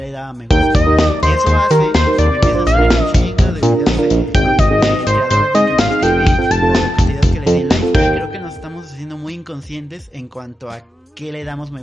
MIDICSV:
0, 0, Header, 1, 5, 480
1, 0, Start_track
1, 0, Key_signature, -3, "major"
1, 0, Tempo, 480000
1, 506, Time_signature, 4, 2, 24, 8
1, 10616, End_track
2, 0, Start_track
2, 0, Title_t, "Analog synth lead"
2, 0, Program_c, 0, 81
2, 507, Note_on_c, 0, 79, 110
2, 730, Note_off_c, 0, 79, 0
2, 748, Note_on_c, 0, 75, 104
2, 1078, Note_off_c, 0, 75, 0
2, 1078, Note_on_c, 0, 74, 104
2, 1194, Note_off_c, 0, 74, 0
2, 1227, Note_on_c, 0, 72, 90
2, 1450, Note_off_c, 0, 72, 0
2, 1468, Note_on_c, 0, 72, 94
2, 1708, Note_on_c, 0, 70, 89
2, 1723, Note_off_c, 0, 72, 0
2, 1940, Note_off_c, 0, 70, 0
2, 1946, Note_on_c, 0, 72, 93
2, 2169, Note_off_c, 0, 72, 0
2, 2187, Note_on_c, 0, 74, 94
2, 2633, Note_off_c, 0, 74, 0
2, 2667, Note_on_c, 0, 77, 91
2, 3113, Note_off_c, 0, 77, 0
2, 4346, Note_on_c, 0, 79, 95
2, 4586, Note_on_c, 0, 75, 96
2, 4601, Note_off_c, 0, 79, 0
2, 5062, Note_off_c, 0, 75, 0
2, 5068, Note_on_c, 0, 72, 82
2, 5290, Note_off_c, 0, 72, 0
2, 5307, Note_on_c, 0, 72, 94
2, 5530, Note_off_c, 0, 72, 0
2, 5549, Note_on_c, 0, 75, 92
2, 5787, Note_on_c, 0, 77, 99
2, 5802, Note_off_c, 0, 75, 0
2, 6026, Note_on_c, 0, 79, 109
2, 6041, Note_off_c, 0, 77, 0
2, 6508, Note_on_c, 0, 81, 104
2, 6523, Note_off_c, 0, 79, 0
2, 6987, Note_off_c, 0, 81, 0
2, 7946, Note_on_c, 0, 79, 84
2, 8170, Note_off_c, 0, 79, 0
2, 10616, End_track
3, 0, Start_track
3, 0, Title_t, "FM electric piano"
3, 0, Program_c, 1, 5
3, 505, Note_on_c, 1, 63, 73
3, 505, Note_on_c, 1, 67, 67
3, 505, Note_on_c, 1, 70, 77
3, 575, Note_off_c, 1, 63, 0
3, 575, Note_off_c, 1, 67, 0
3, 575, Note_off_c, 1, 70, 0
3, 625, Note_on_c, 1, 67, 66
3, 625, Note_on_c, 1, 70, 80
3, 626, Note_on_c, 1, 63, 73
3, 764, Note_off_c, 1, 63, 0
3, 764, Note_off_c, 1, 67, 0
3, 764, Note_off_c, 1, 70, 0
3, 866, Note_on_c, 1, 63, 73
3, 866, Note_on_c, 1, 67, 63
3, 866, Note_on_c, 1, 70, 81
3, 1350, Note_off_c, 1, 63, 0
3, 1350, Note_off_c, 1, 70, 0
3, 1351, Note_off_c, 1, 67, 0
3, 1706, Note_on_c, 1, 63, 69
3, 1707, Note_on_c, 1, 67, 65
3, 1707, Note_on_c, 1, 70, 81
3, 1914, Note_off_c, 1, 63, 0
3, 1914, Note_off_c, 1, 67, 0
3, 1914, Note_off_c, 1, 70, 0
3, 2068, Note_on_c, 1, 63, 68
3, 2068, Note_on_c, 1, 67, 62
3, 2068, Note_on_c, 1, 70, 74
3, 2274, Note_off_c, 1, 67, 0
3, 2275, Note_off_c, 1, 63, 0
3, 2275, Note_off_c, 1, 70, 0
3, 2426, Note_on_c, 1, 62, 72
3, 2426, Note_on_c, 1, 65, 68
3, 2426, Note_on_c, 1, 70, 82
3, 2495, Note_off_c, 1, 62, 0
3, 2495, Note_off_c, 1, 65, 0
3, 2495, Note_off_c, 1, 70, 0
3, 2548, Note_on_c, 1, 62, 72
3, 2548, Note_on_c, 1, 65, 67
3, 2548, Note_on_c, 1, 72, 80
3, 2685, Note_off_c, 1, 62, 0
3, 2685, Note_off_c, 1, 65, 0
3, 2686, Note_off_c, 1, 72, 0
3, 2787, Note_on_c, 1, 62, 70
3, 2787, Note_on_c, 1, 65, 66
3, 2787, Note_on_c, 1, 70, 80
3, 3271, Note_off_c, 1, 62, 0
3, 3271, Note_off_c, 1, 65, 0
3, 3271, Note_off_c, 1, 70, 0
3, 3627, Note_on_c, 1, 62, 86
3, 3628, Note_on_c, 1, 65, 79
3, 3628, Note_on_c, 1, 70, 96
3, 3834, Note_off_c, 1, 62, 0
3, 3834, Note_off_c, 1, 70, 0
3, 3835, Note_off_c, 1, 65, 0
3, 3986, Note_on_c, 1, 62, 85
3, 3986, Note_on_c, 1, 65, 79
3, 3986, Note_on_c, 1, 70, 93
3, 4194, Note_off_c, 1, 62, 0
3, 4194, Note_off_c, 1, 65, 0
3, 4194, Note_off_c, 1, 70, 0
3, 4346, Note_on_c, 1, 60, 76
3, 4346, Note_on_c, 1, 63, 66
3, 4346, Note_on_c, 1, 68, 80
3, 4415, Note_off_c, 1, 63, 0
3, 4416, Note_off_c, 1, 60, 0
3, 4416, Note_off_c, 1, 68, 0
3, 4465, Note_on_c, 1, 63, 69
3, 4465, Note_on_c, 1, 67, 80
3, 4466, Note_on_c, 1, 60, 73
3, 4604, Note_off_c, 1, 60, 0
3, 4604, Note_off_c, 1, 63, 0
3, 4604, Note_off_c, 1, 67, 0
3, 4705, Note_on_c, 1, 63, 66
3, 4705, Note_on_c, 1, 68, 83
3, 4706, Note_on_c, 1, 60, 73
3, 5190, Note_off_c, 1, 60, 0
3, 5190, Note_off_c, 1, 63, 0
3, 5190, Note_off_c, 1, 68, 0
3, 5546, Note_on_c, 1, 60, 74
3, 5546, Note_on_c, 1, 63, 64
3, 5546, Note_on_c, 1, 68, 82
3, 5754, Note_off_c, 1, 60, 0
3, 5754, Note_off_c, 1, 63, 0
3, 5754, Note_off_c, 1, 68, 0
3, 5906, Note_on_c, 1, 60, 67
3, 5906, Note_on_c, 1, 68, 78
3, 5907, Note_on_c, 1, 63, 64
3, 6014, Note_off_c, 1, 60, 0
3, 6026, Note_off_c, 1, 63, 0
3, 6026, Note_off_c, 1, 68, 0
3, 6026, Note_on_c, 1, 60, 75
3, 6026, Note_on_c, 1, 65, 72
3, 6026, Note_on_c, 1, 69, 86
3, 6314, Note_off_c, 1, 60, 0
3, 6314, Note_off_c, 1, 65, 0
3, 6314, Note_off_c, 1, 69, 0
3, 6385, Note_on_c, 1, 65, 66
3, 6386, Note_on_c, 1, 60, 72
3, 6386, Note_on_c, 1, 69, 82
3, 6524, Note_off_c, 1, 65, 0
3, 6525, Note_off_c, 1, 60, 0
3, 6525, Note_off_c, 1, 69, 0
3, 6624, Note_on_c, 1, 65, 66
3, 6625, Note_on_c, 1, 60, 74
3, 6625, Note_on_c, 1, 69, 78
3, 7110, Note_off_c, 1, 60, 0
3, 7110, Note_off_c, 1, 65, 0
3, 7110, Note_off_c, 1, 69, 0
3, 7465, Note_on_c, 1, 60, 87
3, 7465, Note_on_c, 1, 65, 77
3, 7465, Note_on_c, 1, 69, 93
3, 7673, Note_off_c, 1, 60, 0
3, 7673, Note_off_c, 1, 65, 0
3, 7673, Note_off_c, 1, 69, 0
3, 7825, Note_on_c, 1, 60, 84
3, 7825, Note_on_c, 1, 65, 74
3, 7825, Note_on_c, 1, 69, 91
3, 7944, Note_on_c, 1, 63, 81
3, 7944, Note_on_c, 1, 67, 74
3, 7944, Note_on_c, 1, 70, 87
3, 7946, Note_off_c, 1, 60, 0
3, 7946, Note_off_c, 1, 65, 0
3, 7946, Note_off_c, 1, 69, 0
3, 8168, Note_off_c, 1, 63, 0
3, 8168, Note_off_c, 1, 67, 0
3, 8168, Note_off_c, 1, 70, 0
3, 10616, End_track
4, 0, Start_track
4, 0, Title_t, "Analog synth bass"
4, 0, Program_c, 2, 38
4, 506, Note_on_c, 2, 39, 110
4, 614, Note_off_c, 2, 39, 0
4, 747, Note_on_c, 2, 39, 85
4, 854, Note_off_c, 2, 39, 0
4, 866, Note_on_c, 2, 39, 89
4, 974, Note_off_c, 2, 39, 0
4, 986, Note_on_c, 2, 39, 100
4, 1094, Note_off_c, 2, 39, 0
4, 1227, Note_on_c, 2, 39, 96
4, 1334, Note_off_c, 2, 39, 0
4, 1466, Note_on_c, 2, 39, 109
4, 1574, Note_off_c, 2, 39, 0
4, 1706, Note_on_c, 2, 51, 102
4, 1814, Note_off_c, 2, 51, 0
4, 1947, Note_on_c, 2, 39, 99
4, 2054, Note_off_c, 2, 39, 0
4, 2186, Note_on_c, 2, 39, 104
4, 2294, Note_off_c, 2, 39, 0
4, 2426, Note_on_c, 2, 34, 97
4, 2534, Note_off_c, 2, 34, 0
4, 2666, Note_on_c, 2, 34, 88
4, 2774, Note_off_c, 2, 34, 0
4, 2786, Note_on_c, 2, 34, 105
4, 2894, Note_off_c, 2, 34, 0
4, 2906, Note_on_c, 2, 34, 111
4, 3014, Note_off_c, 2, 34, 0
4, 3144, Note_on_c, 2, 34, 94
4, 3253, Note_off_c, 2, 34, 0
4, 3387, Note_on_c, 2, 34, 98
4, 3494, Note_off_c, 2, 34, 0
4, 3625, Note_on_c, 2, 46, 101
4, 3734, Note_off_c, 2, 46, 0
4, 3866, Note_on_c, 2, 34, 90
4, 3974, Note_off_c, 2, 34, 0
4, 4106, Note_on_c, 2, 34, 100
4, 4214, Note_off_c, 2, 34, 0
4, 4346, Note_on_c, 2, 32, 104
4, 4454, Note_off_c, 2, 32, 0
4, 4587, Note_on_c, 2, 32, 95
4, 4694, Note_off_c, 2, 32, 0
4, 4706, Note_on_c, 2, 32, 93
4, 4814, Note_off_c, 2, 32, 0
4, 4827, Note_on_c, 2, 32, 101
4, 4934, Note_off_c, 2, 32, 0
4, 5066, Note_on_c, 2, 32, 99
4, 5174, Note_off_c, 2, 32, 0
4, 5306, Note_on_c, 2, 32, 97
4, 5414, Note_off_c, 2, 32, 0
4, 5546, Note_on_c, 2, 44, 100
4, 5654, Note_off_c, 2, 44, 0
4, 5786, Note_on_c, 2, 32, 97
4, 5894, Note_off_c, 2, 32, 0
4, 6026, Note_on_c, 2, 29, 99
4, 6349, Note_off_c, 2, 29, 0
4, 6505, Note_on_c, 2, 29, 98
4, 6613, Note_off_c, 2, 29, 0
4, 6624, Note_on_c, 2, 29, 91
4, 6732, Note_off_c, 2, 29, 0
4, 6744, Note_on_c, 2, 29, 98
4, 6853, Note_off_c, 2, 29, 0
4, 6985, Note_on_c, 2, 29, 95
4, 7093, Note_off_c, 2, 29, 0
4, 7227, Note_on_c, 2, 29, 109
4, 7334, Note_off_c, 2, 29, 0
4, 7464, Note_on_c, 2, 41, 98
4, 7573, Note_off_c, 2, 41, 0
4, 7704, Note_on_c, 2, 29, 95
4, 7813, Note_off_c, 2, 29, 0
4, 7946, Note_on_c, 2, 39, 95
4, 8169, Note_off_c, 2, 39, 0
4, 10616, End_track
5, 0, Start_track
5, 0, Title_t, "Drums"
5, 506, Note_on_c, 9, 36, 103
5, 506, Note_on_c, 9, 42, 68
5, 606, Note_off_c, 9, 36, 0
5, 606, Note_off_c, 9, 42, 0
5, 747, Note_on_c, 9, 36, 86
5, 750, Note_on_c, 9, 42, 73
5, 847, Note_off_c, 9, 36, 0
5, 850, Note_off_c, 9, 42, 0
5, 985, Note_on_c, 9, 42, 70
5, 986, Note_on_c, 9, 38, 106
5, 1085, Note_off_c, 9, 42, 0
5, 1086, Note_off_c, 9, 38, 0
5, 1228, Note_on_c, 9, 42, 85
5, 1328, Note_off_c, 9, 42, 0
5, 1465, Note_on_c, 9, 42, 73
5, 1565, Note_off_c, 9, 42, 0
5, 1708, Note_on_c, 9, 42, 70
5, 1808, Note_off_c, 9, 42, 0
5, 1945, Note_on_c, 9, 42, 73
5, 1947, Note_on_c, 9, 38, 109
5, 2045, Note_off_c, 9, 42, 0
5, 2047, Note_off_c, 9, 38, 0
5, 2185, Note_on_c, 9, 42, 71
5, 2285, Note_off_c, 9, 42, 0
5, 2425, Note_on_c, 9, 42, 69
5, 2426, Note_on_c, 9, 36, 102
5, 2525, Note_off_c, 9, 42, 0
5, 2526, Note_off_c, 9, 36, 0
5, 2668, Note_on_c, 9, 42, 73
5, 2768, Note_off_c, 9, 42, 0
5, 2904, Note_on_c, 9, 38, 107
5, 2904, Note_on_c, 9, 42, 72
5, 3004, Note_off_c, 9, 38, 0
5, 3004, Note_off_c, 9, 42, 0
5, 3144, Note_on_c, 9, 36, 84
5, 3147, Note_on_c, 9, 42, 84
5, 3244, Note_off_c, 9, 36, 0
5, 3247, Note_off_c, 9, 42, 0
5, 3384, Note_on_c, 9, 42, 72
5, 3387, Note_on_c, 9, 36, 84
5, 3484, Note_off_c, 9, 42, 0
5, 3487, Note_off_c, 9, 36, 0
5, 3628, Note_on_c, 9, 42, 73
5, 3728, Note_off_c, 9, 42, 0
5, 3864, Note_on_c, 9, 42, 73
5, 3866, Note_on_c, 9, 38, 111
5, 3964, Note_off_c, 9, 42, 0
5, 3966, Note_off_c, 9, 38, 0
5, 4103, Note_on_c, 9, 42, 74
5, 4203, Note_off_c, 9, 42, 0
5, 4345, Note_on_c, 9, 42, 69
5, 4346, Note_on_c, 9, 36, 106
5, 4445, Note_off_c, 9, 42, 0
5, 4446, Note_off_c, 9, 36, 0
5, 4587, Note_on_c, 9, 36, 88
5, 4588, Note_on_c, 9, 42, 73
5, 4687, Note_off_c, 9, 36, 0
5, 4688, Note_off_c, 9, 42, 0
5, 4824, Note_on_c, 9, 38, 103
5, 4824, Note_on_c, 9, 42, 73
5, 4924, Note_off_c, 9, 38, 0
5, 4924, Note_off_c, 9, 42, 0
5, 5067, Note_on_c, 9, 42, 85
5, 5167, Note_off_c, 9, 42, 0
5, 5305, Note_on_c, 9, 42, 73
5, 5405, Note_off_c, 9, 42, 0
5, 5549, Note_on_c, 9, 42, 70
5, 5649, Note_off_c, 9, 42, 0
5, 5785, Note_on_c, 9, 42, 74
5, 5788, Note_on_c, 9, 38, 109
5, 5885, Note_off_c, 9, 42, 0
5, 5887, Note_off_c, 9, 38, 0
5, 6025, Note_on_c, 9, 42, 74
5, 6125, Note_off_c, 9, 42, 0
5, 6266, Note_on_c, 9, 36, 107
5, 6266, Note_on_c, 9, 42, 67
5, 6366, Note_off_c, 9, 36, 0
5, 6366, Note_off_c, 9, 42, 0
5, 6510, Note_on_c, 9, 42, 73
5, 6610, Note_off_c, 9, 42, 0
5, 6746, Note_on_c, 9, 38, 107
5, 6746, Note_on_c, 9, 42, 74
5, 6846, Note_off_c, 9, 38, 0
5, 6846, Note_off_c, 9, 42, 0
5, 6985, Note_on_c, 9, 36, 82
5, 6988, Note_on_c, 9, 42, 83
5, 7085, Note_off_c, 9, 36, 0
5, 7088, Note_off_c, 9, 42, 0
5, 7225, Note_on_c, 9, 42, 75
5, 7227, Note_on_c, 9, 36, 81
5, 7325, Note_off_c, 9, 42, 0
5, 7327, Note_off_c, 9, 36, 0
5, 7468, Note_on_c, 9, 42, 73
5, 7568, Note_off_c, 9, 42, 0
5, 7705, Note_on_c, 9, 42, 74
5, 7708, Note_on_c, 9, 38, 109
5, 7805, Note_off_c, 9, 42, 0
5, 7808, Note_off_c, 9, 38, 0
5, 7946, Note_on_c, 9, 36, 103
5, 7947, Note_on_c, 9, 49, 81
5, 8046, Note_off_c, 9, 36, 0
5, 8047, Note_off_c, 9, 49, 0
5, 10616, End_track
0, 0, End_of_file